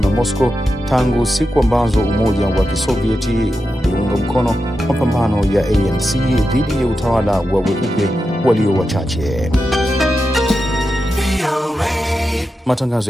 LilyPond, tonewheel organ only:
<<
  \new Staff \with { instrumentName = "Tonewheel organ" } { \time 6/8 \key c \major \tempo 4. = 63 <c' d' a'>4. <d' g'>4. | <e' g' c''>4. <e' g' b'>4. | <d' f' a'>4. <d' gis'>4. | <e' g' c''>4. <c' e' a'>4. |
<d' f' b'>2 r4 | <c g e' g'>2. | }
  \new Staff \with { instrumentName = "Tonewheel organ" } { \clef bass \time 6/8 \key c \major g4. <g b>8 r4 | <e d' b'>4. r4. | <f a b>4. <d gis b>8 r4 | <c g b'>4. r8 <c g b>8 r8 |
<f a b>4. r4. | r2. | }
>>